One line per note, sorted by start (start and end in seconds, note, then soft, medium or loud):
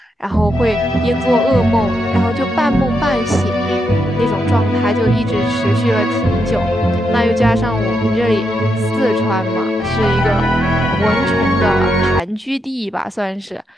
0.34 0.72 E1 soft
0.34 0.84 E2 soft
0.54 1.12 B3 soft
0.54 1.13 G4 soft
0.54 1.12 E5 soft
0.95 1.44 E2 soft
1.14 1.53 B3 soft
1.14 1.53 G4 soft
1.14 1.53 E5 soft
1.53 1.90 F#1 soft
1.53 2.03 F#2 soft
1.53 1.72 A#3 soft
1.53 1.74 F#4 soft
1.53 1.73 C#5 soft
1.74 2.31 A#3 soft
1.74 2.32 F#4 soft
1.74 2.32 C#5 soft
2.13 2.63 F#2 soft
2.33 2.71 A#3 soft
2.33 2.72 F#4 soft
2.33 2.72 C#5 soft
2.72 3.09 F#1 soft
2.72 3.21 F#2 soft
2.92 3.49 B3 soft
2.92 3.50 F#4 soft
2.92 3.48 D5 soft
3.31 3.80 F#2 soft
3.49 3.88 B3 soft
3.49 3.90 F#4 soft
3.49 3.88 D5 soft
3.89 4.26 G1 soft
3.89 4.39 G2 soft
3.89 4.07 B3 soft
3.89 4.09 E4 soft
3.89 4.07 B4 soft
4.08 4.66 B3 soft
4.08 4.67 E4 soft
4.08 4.66 B4 soft
4.49 4.98 G2 soft
4.67 5.07 B3 soft
4.67 5.07 E4 soft
4.67 5.06 B4 soft
5.07 5.44 A1 medium
5.07 5.57 A2 medium
5.27 5.85 B3 soft
5.27 5.83 E4 soft
5.27 5.84 C#5 soft
5.66 6.16 A2 soft
5.85 6.24 B3 soft
5.85 6.24 E4 soft
5.85 6.24 C#5 soft
6.25 6.62 F1 soft
6.25 6.74 F2 soft
6.25 6.43 A3 soft
6.25 6.44 F4 soft
6.25 6.44 C5 soft
6.44 7.03 A3 soft
6.44 7.00 F4 soft
6.44 7.03 C5 soft
6.84 7.33 F2 soft
7.02 7.43 A3 soft
7.02 7.41 F4 soft
7.02 7.43 C5 soft
7.43 7.80 A1 medium
7.43 7.93 A2 soft
7.63 8.21 A3 soft
7.63 8.21 E4 soft
7.63 8.21 C#5 soft
8.03 8.53 A2 soft
8.22 8.81 A3 soft
8.22 8.81 E4 soft
8.22 8.81 C#5 soft
8.63 9.13 A2 soft
8.82 9.41 A3 soft
8.82 9.41 E4 soft
8.82 9.41 C#5 soft
9.22 9.73 A2 soft
9.42 9.82 A3 soft
9.42 9.82 E4 soft
9.42 9.82 C#5 soft
9.82 10.98 E1 soft
9.82 10.98 E2 soft
9.82 10.02 E4 soft
9.82 10.05 G4 soft
9.82 10.02 E5 soft
9.82 10.01 G5 soft
10.00 10.23 B3 soft
10.00 10.23 B4 soft
10.00 10.23 G5 soft
10.00 10.21 B5 soft
10.21 10.43 E4 soft
10.21 10.33 A4 soft
10.21 10.43 E5 soft
10.21 10.42 G5 soft
10.42 10.63 B3 soft
10.42 10.63 B4 soft
10.42 10.63 G5 soft
10.42 10.62 B5 soft
10.61 10.81 E4 soft
10.61 10.80 C#5 soft
10.61 10.81 E5 soft
10.61 10.81 G5 soft
10.80 11.03 B3 soft
10.80 10.90 B4 soft
10.80 11.03 G5 soft
10.80 11.03 B5 soft
11.01 12.20 F#1 soft
11.01 12.20 F#2 soft
11.01 11.58 C#4 soft
11.01 11.20 A#4 medium
11.01 11.21 A#4 soft
11.01 11.21 C#5 soft
11.01 11.21 C#6 soft
11.21 11.42 F#4 soft
11.21 11.41 A#4 soft
11.21 11.41 C#5 soft
11.21 11.42 A#5 soft
11.41 11.62 A#4 soft
11.41 11.63 C#5 soft
11.41 11.62 C#5 soft
11.41 11.61 C#6 soft
11.61 12.20 F#4 soft
11.61 11.82 F#4 soft
11.61 11.81 A#4 soft
11.61 11.82 B4 soft
11.61 11.82 A#5 soft
11.80 12.02 A#4 soft
11.80 12.01 A#4 soft
11.80 12.01 C#5 soft
11.80 12.01 C#6 soft
12.00 12.20 F#4 soft
12.00 12.20 A#4 soft
12.00 12.20 C#5 soft
12.00 12.20 A#5 soft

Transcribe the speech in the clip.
然后会边做噩梦，然后就半梦半醒那种状态，就一直持续了挺久。那又加上我们这里四川嘛，是一个。蚊虫的盘踞地吧，算是。